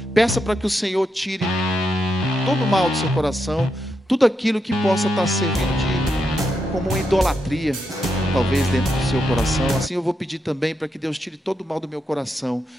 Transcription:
Already playing: C2
0.29 C2
1.42 F#2 F#3
2.23 C2 C3
2.74 D#2 D#3
3.06 C2
3.58 C2
4.72 G#2 G#3
5.24 G2 G3
5.55 C1 C2 C3, kick, closed hi-hat
6.07 D#1 D#2 D#3, kick, closed hi-hat
6.38 C1 C2, snare, closed hi-hat
6.90 C1 C2, snare, closed hi-hat
7.21 kick, closed hi-hat
7.73 closed hi-hat
7.89 snare
8.03 F#1 F#2 F#3, snare, closed hi-hat
8.55 closed hi-hat
8.86 C1 C2 C3, kick, closed hi-hat
9.38 D#1 D#2 D#3, kick, closed hi-hat
9.69 C1 C2, snare, closed hi-hat

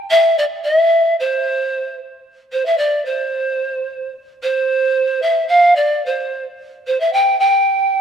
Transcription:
0.10 E5
0.38 D5
0.64 E5
1.19 C5
2.52 C5
2.65 E5
2.77 D5
3.05 C5
4.42 C5
5.22 E5
5.48 F5
5.75 D5
6.05 C5
6.87 C5
7.00 E5
7.13 G5
7.39 G5

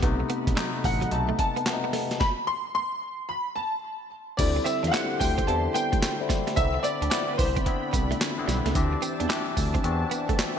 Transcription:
0.02 B1 C3 A3 B3 D#4 A4 D#5 B5, kick, closed hi-hat
0.20 muted clean electric guitar stroke
0.30 B3, closed hi-hat
0.47 B1, kick, closed hi-hat
0.57 C3 F#3 A3 B3 D#4, snare, clap, closed hi-hat
0.84 A1 F#5, muted clean electric guitar stroke, kick, open hi-hat
1.01 F#3, closed hi-hat
1.11 B1 C3 A3 B3 D#4 A5, closed hi-hat
1.29 A3
1.39 A5, muted clean electric guitar stroke, kick, closed hi-hat
1.56 B3, closed hi-hat
1.65 C3 A3 B3 C4, muted clean electric guitar stroke, snare, clap, closed hi-hat
1.73 D#4
1.84 B3
1.93 A3, snare, open hi-hat
2.11 snare, closed hi-hat
2.20 B5, kick, snare
2.47 C6
2.75 C6
3.29 B5
3.56 A5
4.37 D2 D3 G3 C4 D4 E4 G4 D5 E5 C6, kick, closed hi-hat, crash, tambourine
4.56 muted clean electric guitar stroke
4.64 C4 E5, closed hi-hat, tambourine
4.83 E2 D4, closed hi-hat
4.87 F5
4.91 D3 G3 C4 E4 F#5, snare, clap, closed hi-hat, tambourine
5.20 D2 G5, muted clean electric guitar stroke, kick, open hi-hat, tambourine
5.38 C4, kick, closed hi-hat
5.47 E2 D3 G3 C4 E4 A5, muted clean electric guitar stroke, closed hi-hat
5.74 B3 G5, closed hi-hat, tambourine
5.92 A3, kick, closed hi-hat
6.02 muted clean electric guitar stroke, snare, clap, closed hi-hat, tambourine
6.20 D3 G3 C4 E4
6.29 G3, kick, snare, closed hi-hat, tambourine
6.47 A3, snare, closed hi-hat
6.56 C2 D3 B3 C4 D#4 D5 E5 B5, kick, closed hi-hat, tambourine
6.64 E4
6.74 muted clean electric guitar stroke
6.80 D5 E5
6.84 C4, closed hi-hat, tambourine
7.02 D2 D4, closed hi-hat
7.10 D3 B3 C4 E4 D5, snare, clap, closed hi-hat, tambourine
7.33 B4
7.38 C2 C5, muted clean electric guitar stroke, kick, open hi-hat, tambourine
7.56 C4, kick, closed hi-hat
7.66 D3 B3 C4 E4, muted clean electric guitar stroke, kick, closed hi-hat
7.93 C2 B3, kick, closed hi-hat, tambourine
8.11 A3, closed hi-hat
8.20 muted clean electric guitar stroke, snare, clap, closed hi-hat, tambourine
8.38 D3 B3 C4 E4
8.48 B1 G3, snare, closed hi-hat, tambourine
8.66 C#2 A3, snare, closed hi-hat
8.74 D2 E3 C4 D4 G4 A5, kick, closed hi-hat, tambourine
8.93 muted clean electric guitar stroke
9.02 C4, closed hi-hat, tambourine
9.20 E2 D4, closed hi-hat
9.29 E3 C4 D4 E4 G4, snare, clap, closed hi-hat, tambourine
9.57 D2, muted clean electric guitar stroke, kick, open hi-hat, tambourine
9.74 C4, kick, closed hi-hat
9.84 E2 E3 C4 D4 F#4, muted clean electric guitar stroke, closed hi-hat
10.11 B3, closed hi-hat, tambourine
10.29 A3, kick, closed hi-hat
10.39 muted clean electric guitar stroke, snare, clap, closed hi-hat, tambourine

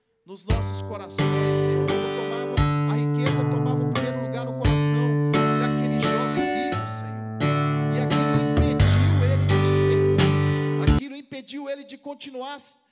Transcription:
0.50 G2, kick
1.18 D3 G3 B3 G4, cross-stick
1.88 D3 G3 B3 G4, cross-stick
2.57 D3, kick
3.26 B2, cross-stick
3.95 C3, cross-stick
4.65 D3, kick
5.33 D3 A3 D4 F#4, cross-stick
6.02 D3 A3 D4 F#4, cross-stick
6.37 D4 F#4
6.72 A2
7.40 D3 A3 D4 F#4
8.10 D3 A3 D4 F#4, snare
8.34 mid tom
8.57 floor tom
8.80 G1 G2, kick, crash
9.49 D3 G3 B3 G4, ride
10.18 D3 G3 B3 G4, snare, ride
10.87 D2 D3, kick, ride

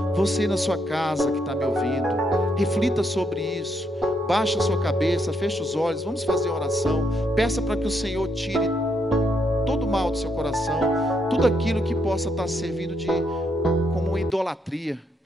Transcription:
Already playing: F#2 D4 F#4 A4 C#5
1.19 D4 F#4 A4 C#5
1.62 G#4 E5
1.76 A4 F#5
2.04 B4 G#5
2.19 C#5 A5
2.32 F#2 F#4 G#4 A4 C#5
4.02 F#4 G#4 A4 C#5
4.59 F#2 F#4 G#4 A4 C#5
6.28 F#4 G#4 A4 C#5
6.85 A1 A2 C#4 E4 A4 C#5
8.54 C#4 E4 A4 E5
9.11 A1 A2 C#4 E4 A4 C#5
10.53 A5
10.67 G#5
10.81 C#4 E4 A4 E5 F#5
10.96 E5
11.10 C#5
11.38 E2 E3 E4 F#4 G#4 B4
13.08 E4 F#4 G#4 B4
13.65 E2 E3 E4 F#4 G#4 B4

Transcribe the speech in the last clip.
Você na sua casa que está me ouvindo, reflita sobre isso. Baixa a sua cabeça, feche os olhos, vamos fazer a oração. Peça para que o Senhor tire todo o mal do seu coração, tudo aquilo que possa estar servindo de como uma idolatria,